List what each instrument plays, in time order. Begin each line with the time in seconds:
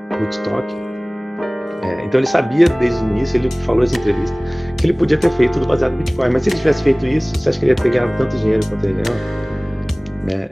Already playing: grand piano G#3 D#4 G4 A#4 C5
0.10 grand piano G#3 D#4 G4 A#4 C5
1.38 grand piano G#3 D#4 G4 A#4
1.43 grand piano D5
1.83 grand piano A#5
2.26 grand piano G5
2.66 analog synth bass F1, grand piano F3 F4 G4 A4 E5, kick, closed hi-hat
3.51 closed hi-hat
3.93 grand piano F3 F4 G4 A4, finger snap, closed hi-hat
3.97 grand piano G5
4.39 analog synth bass E1
4.78 analog synth bass E1, kick, closed hi-hat
5.22 analog synth bass F1, grand piano F3 F4 G4 A4, closed hi-hat
5.26 grand piano F5
6.06 kick, closed hi-hat
6.49 analog synth bass A1, grand piano F3 F4 G4 A4, finger snap, closed hi-hat
6.53 grand piano E5
7.34 analog synth bass G1, kick, closed hi-hat
7.77 analog synth bass G#1, grand piano G#3 D#4 G4 A#4 C5, kick, closed hi-hat
8.62 closed hi-hat
9.05 grand piano G#3 D#4 G4 A#4 C5, finger snap, closed hi-hat
9.50 analog synth bass G1
9.89 analog synth bass G1, kick, closed hi-hat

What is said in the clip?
Rootstock, é, então ele sabia desde o início, ele falou essa entrevista, que ele podia ter feito tudo baseado no Bitcoin, mas se ele tivesse feito isso, você acha que ele ia ter ganhado tanto dinheiro quanto ele ganhou? Né?